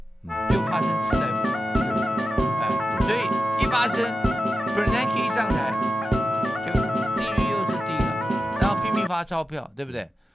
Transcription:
0.30 bagpipes A2 A3 A4
0.50 bagpipes B4, concert bass drum, snare
0.67 bagpipes C#5 E5, snare
0.81 snare
1.02 snare
1.10 bagpipes E5 F#5, concert bass drum, snare
1.34 snare
1.44 bagpipes D5, snare
1.54 bagpipes F#5
1.75 bagpipes E5, concert bass drum, snare
1.81 bagpipes F#5
1.90 bagpipes E5
1.96 snare
2.03 bagpipes F#5
2.07 bagpipes E5
2.17 bagpipes D5, snare
2.26 bagpipes E5
2.31 bagpipes D5
2.38 bagpipes C#5, concert bass drum, snare
2.69 snare
2.80 bagpipes A4
2.90 snare
2.98 bagpipes B4 C#5, concert bass drum, snare
3.21 bagpipes C#5, snare
3.31 snare
3.52 snare
3.62 bagpipes E5, concert bass drum, snare
3.71 bagpipes D5
3.77 bagpipes E5
3.83 snare
3.90 bagpipes D5 F#5, snare
4.04 bagpipes F#5
4.24 bagpipes E5, concert bass drum, snare
4.31 bagpipes F#5
4.39 bagpipes E5
4.45 snare
4.53 bagpipes F#5
4.57 bagpipes D5 E5
4.62 bagpipes E5
4.66 bagpipes D5, snare
4.87 bagpipes C#5, concert bass drum, snare
4.95 bagpipes B4
5.01 bagpipes C#5
5.19 snare
5.30 bagpipes A4
5.39 snare
5.50 bagpipes B4, concert bass drum, snare
5.71 bagpipes C#5, snare
5.81 snare
6.02 bagpipes F#5 G#5, snare
6.12 bagpipes E5, concert bass drum, snare
6.33 snare
6.43 bagpipes D5, snare
6.56 bagpipes F#5
6.75 bagpipes E5, concert bass drum, snare
6.83 bagpipes F#5
6.89 bagpipes E5
6.95 snare
7.03 bagpipes E5 F#5
7.16 bagpipes D5, snare
7.27 bagpipes E5
7.32 bagpipes D5
7.37 bagpipes C#5, concert bass drum, snare
7.69 bagpipes E5, snare
7.73 bagpipes B4
7.81 bagpipes A4
7.89 snare
7.99 concert bass drum, snare
8.20 bagpipes B4, snare
8.30 snare
8.51 snare
8.56 bagpipes D5
8.62 bagpipes C#5, concert bass drum, snare
8.83 snare
8.93 bagpipes E5, snare

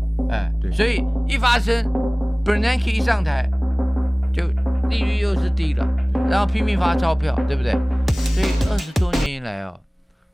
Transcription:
Already playing: sub bass A1
0.02 closed hi-hat
0.19 snare, closed hi-hat
0.36 closed hi-hat
0.54 closed hi-hat
0.71 closed hi-hat
0.79 snare
0.90 closed hi-hat
0.97 snare
1.06 open hi-hat
1.15 snare
1.24 closed hi-hat
1.41 closed hi-hat
1.59 closed hi-hat
1.76 closed hi-hat
1.85 snare
1.95 snare, closed hi-hat
1.98 snare, closed hi-hat
2.03 snare, closed hi-hat
2.12 closed hi-hat
2.21 snare
2.29 closed hi-hat
2.47 sub bass C2, closed hi-hat
2.55 snare
2.65 closed hi-hat
2.83 closed hi-hat
2.99 snare, closed hi-hat
3.18 closed hi-hat
3.36 closed hi-hat
3.52 closed hi-hat
3.62 snare
3.70 closed hi-hat
3.79 snare
3.88 open hi-hat
3.96 snare
4.05 closed hi-hat
4.22 closed hi-hat
4.40 closed hi-hat
4.57 closed hi-hat
4.66 snare
4.75 closed hi-hat
4.83 snare
4.92 closed hi-hat
5.01 snare
5.09 closed hi-hat
5.27 closed hi-hat
5.36 snare
5.45 closed hi-hat
5.62 closed hi-hat
5.80 snare, closed hi-hat
5.98 closed hi-hat
6.15 snare, closed hi-hat
6.20 snare, closed hi-hat
6.24 snare, closed hi-hat
6.29 snare, closed hi-hat
6.33 closed hi-hat
6.41 snare
6.51 closed hi-hat
6.60 snare
6.68 open hi-hat
6.77 snare
6.85 snare, closed hi-hat
6.94 snare, closed hi-hat
7.02 closed hi-hat
7.20 closed hi-hat
7.38 snare, closed hi-hat
7.47 snare
7.56 closed hi-hat
7.73 snare, closed hi-hat
7.91 snare, closed hi-hat
8.08 sub bass A1, kick, closed hi-hat, crash
8.17 snare
8.25 closed hi-hat
8.43 snare, closed hi-hat
8.61 kick, snare, closed hi-hat, open hi-hat
8.78 closed hi-hat
8.96 kick, closed hi-hat
9.13 sub bass E1, snare, closed hi-hat
9.22 snare

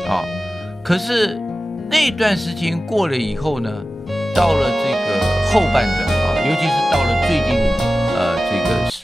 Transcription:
Already playing: steel-string acoustic guitar F3 G#3 D#4 F4
0.03 steel-string acoustic guitar F2, fiddle D#5
0.32 steel-string acoustic guitar F#2
0.61 steel-string acoustic guitar G#2
0.89 steel-string acoustic guitar A#2 A#3 C#4 F4
1.19 steel-string acoustic guitar A#3
1.48 steel-string acoustic guitar F3 C#4
1.78 steel-string acoustic guitar G#3
1.92 steel-string acoustic guitar A#3
2.07 steel-string acoustic guitar F2 C#4
2.36 steel-string acoustic guitar A#3
2.63 steel-string acoustic guitar G#2 C4 D#4 G#4
2.94 steel-string acoustic guitar C4
3.22 steel-string acoustic guitar D#3 D#4
3.50 steel-string acoustic guitar C3
3.79 steel-string acoustic guitar A#2
4.07 steel-string acoustic guitar G#2, fiddle C#5
4.35 upright bass F#1, steel-string acoustic guitar F#3 G#3 A#3 G#4 C#5, harmonium F#3 G#3 A#3, five-string banjo G#3, fiddle C#5, tambourine
4.63 steel-string acoustic guitar G#3 A#3 G#4 C#5, five-string banjo A#3, tambourine
4.78 steel-string acoustic guitar G#3 G#4 C#5, tambourine
4.93 five-string banjo G#3, fiddle D#5
5.06 steel-string acoustic guitar G#3 G#4 C#5
5.21 upright bass F#1, steel-string acoustic guitar F#3 G#3 A#3 G#4 C#5, five-string banjo F#4, tambourine
5.49 five-string banjo G#3, steel-string acoustic guitar G#3 A#3 G#4 C#5, fiddle F5
5.64 steel-string acoustic guitar G#3 G#4 C#5
5.78 five-string banjo G#4, fiddle F#5
5.92 steel-string acoustic guitar G#3 G#4 C#5
6.07 upright bass F1, steel-string acoustic guitar F2 D#3 F3 G#3 G#4 C#5, harmonium D#3 F3 C#4, five-string banjo C#4, fiddle D#5, tambourine
6.36 steel-string acoustic guitar D#3 G#3 G#4 C#5, five-string banjo D#4, fiddle F5, tambourine
6.50 steel-string acoustic guitar D#3 G#3 G#4 C#5, tambourine
6.65 five-string banjo C#4, fiddle G#5
6.78 steel-string acoustic guitar D#3 G#3 G#4 C#5
6.93 upright bass F1, steel-string acoustic guitar F2 D#3 F3 G#3 G#4 C#5, five-string banjo F4, fiddle F5, tambourine
7.22 steel-string acoustic guitar D#3 G#3 G#4, five-string banjo C#4, fiddle D#5
7.26 steel-string acoustic guitar C#5
7.37 steel-string acoustic guitar D#3 G#3 G#4 C#5
7.51 fiddle C#5, five-string banjo C#5
7.65 steel-string acoustic guitar D#3 G#3 G#4 C#5
7.78 upright bass A#1, steel-string acoustic guitar A#2 A#3 C#4 F4 C#5, harmonium F3 A#3, five-string banjo A#3, fiddle C#5, tambourine
8.07 steel-string acoustic guitar A#3 C#4 F4 C#5, five-string banjo C#4, tambourine
8.21 steel-string acoustic guitar C#4 F4 C#5, tambourine
8.37 five-string banjo A#3, fiddle D#5
8.50 steel-string acoustic guitar C#4 F4 C#5
8.65 upright bass A#1, steel-string acoustic guitar A#2 A#3 C#4 F4 C#5, five-string banjo F4, tambourine

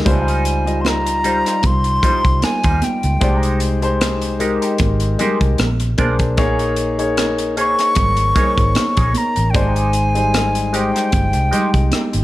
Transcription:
0.05 fingered electric bass C#2, clean electric guitar F#3 D4 E4 B4, grand piano G3 D#4 F4 C5, kick, closed hi-hat, muted conga
0.10 flute G#5
0.21 clean electric guitar G3 D#4 F4 C5
0.28 closed hi-hat
0.45 closed hi-hat
0.66 grand piano G3 D#4 F4 D#5, muted clean electric guitar stroke, closed hi-hat
0.81 flute C6, muted clean electric guitar stroke, high conga
0.86 flute A#5, cross-stick, closed hi-hat
1.05 muted clean electric guitar stroke, closed hi-hat
1.24 clean electric guitar G3 D#4 F4 C5, grand piano G3 D#4 F4 C5, closed hi-hat
1.45 clean electric guitar G3 D#4 F4 C5, cross-stick, closed hi-hat
1.63 fingered electric bass C2, flute C6, kick, closed hi-hat, muted conga, low conga
1.84 muted clean electric guitar stroke, closed hi-hat
2.03 clean electric guitar G3 D#4 F4 C5, grand piano G3 D#4 F4 C5, kick, closed hi-hat, muted conga, low conga
2.25 fingered electric bass C2, muted clean electric guitar stroke, kick, closed hi-hat
2.42 flute G#5, muted clean electric guitar stroke, cross-stick, closed hi-hat, high conga
2.64 fingered electric bass D#2, clean electric guitar G3 D#4 F4 C5, kick, closed hi-hat
2.82 flute G5, muted clean electric guitar stroke, cross-stick, closed hi-hat, high conga
3.03 fingered electric bass C#2, muted clean electric guitar stroke, closed hi-hat
3.21 fingered electric bass C2, clean electric guitar G3 D4 F#4 D5, grand piano G#3 D#4 G4 C5, kick, closed hi-hat, muted conga
3.37 clean electric guitar G#3 D#4 G4 D#5
3.43 closed hi-hat
3.60 closed hi-hat
3.82 grand piano G#3 D#4 G4 C5, muted clean electric guitar stroke, closed hi-hat
4.01 cross-stick, closed hi-hat, high conga
4.22 muted clean electric guitar stroke, closed hi-hat
4.39 grand piano G#3 D#4 G4 A#4, clean electric guitar G#3 D#4 G4 D#5, closed hi-hat
4.62 clean electric guitar G#3 D#4 G4 C5, closed hi-hat
4.78 fingered electric bass G#1, kick, closed hi-hat, muted conga
5.00 muted clean electric guitar stroke, closed hi-hat
5.18 grand piano G#3 D#4 G4 A#4, clean electric guitar G#3 D#4 G4 C5, closed hi-hat, muted conga, low conga
5.41 fingered electric bass C2, muted clean electric guitar stroke, kick, closed hi-hat
5.58 fingered electric bass A#1, muted clean electric guitar stroke, cross-stick, closed hi-hat, high conga
5.80 muted clean electric guitar stroke, closed hi-hat
5.98 fingered electric bass B1, clean electric guitar G#3 D4 F4 D5, grand piano A#3 D4 G#4 C5, kick, closed hi-hat, high conga
6.19 muted clean electric guitar stroke, kick, closed hi-hat
6.37 fingered electric bass A#1, grand piano A#3 D#4 G#4 C#5, clean electric guitar A#3 D#4 G#4 C#5, kick, closed hi-hat, muted conga
6.59 closed hi-hat
6.76 closed hi-hat
6.98 grand piano A#3 D#4 G#4 C#5, muted clean electric guitar stroke, closed hi-hat
7.17 muted clean electric guitar stroke, cross-stick, closed hi-hat, high conga
7.38 muted clean electric guitar stroke, closed hi-hat
7.56 grand piano A#3 D#4 G#4 C5, clean electric guitar A#3 D#4 G#4 C#5, closed hi-hat
7.61 grand piano C#5, flute C#6
7.78 clean electric guitar A#3 D#4 G#4 C#5, cross-stick, closed hi-hat
7.95 fingered electric bass G#1, kick, closed hi-hat, muted conga, low conga
8.17 muted clean electric guitar stroke, closed hi-hat
8.35 clean electric guitar A#3 D#4 G#4 C#5, grand piano A#3 D#4 G#4 C5, kick, closed hi-hat, muted conga, low conga
8.44 grand piano C#5
8.58 fingered electric bass G#1, kick, closed hi-hat
8.75 muted clean electric guitar stroke, muted fingered electric bass stroke, cross-stick, closed hi-hat, high conga
8.97 fingered electric bass A#1, clean electric guitar A#3 D#4 G#4 C#5, kick, closed hi-hat
9.14 flute A#5, closed hi-hat, high conga
9.36 fingered electric bass A1, muted clean electric guitar stroke, closed hi-hat
9.50 clean electric guitar G3 D4, flute G5
9.54 fingered electric bass G#1, grand piano G#3 D#4 C5, clean electric guitar F#4 D5, flute G#5, kick, closed hi-hat, muted conga
9.68 clean electric guitar G#3 D#4 G4 D#5
9.76 closed hi-hat
9.93 closed hi-hat
10.15 grand piano G3 G#3 D#4 C5, muted clean electric guitar stroke, closed hi-hat
10.34 cross-stick, closed hi-hat, high conga
10.55 muted clean electric guitar stroke, closed hi-hat
10.72 grand piano G#3 D#4 G4 C5, clean electric guitar G#3 D#4 G4 D#5, flute G5, closed hi-hat
10.94 clean electric guitar G#3 D#4 G4 C5, cross-stick, closed hi-hat
11.12 fingered electric bass G1, kick, closed hi-hat, muted conga
11.33 fingered electric bass C2, muted clean electric guitar stroke, closed hi-hat
11.51 clean electric guitar G#3 D#4 G4 C5, grand piano G#3 D#4 G4 D#5, closed hi-hat, low conga
11.73 fingered electric bass C2, muted clean electric guitar stroke, kick, closed hi-hat
11.92 cross-stick, closed hi-hat, high conga
12.13 fingered electric bass G#1, muted clean electric guitar stroke, closed hi-hat, high conga

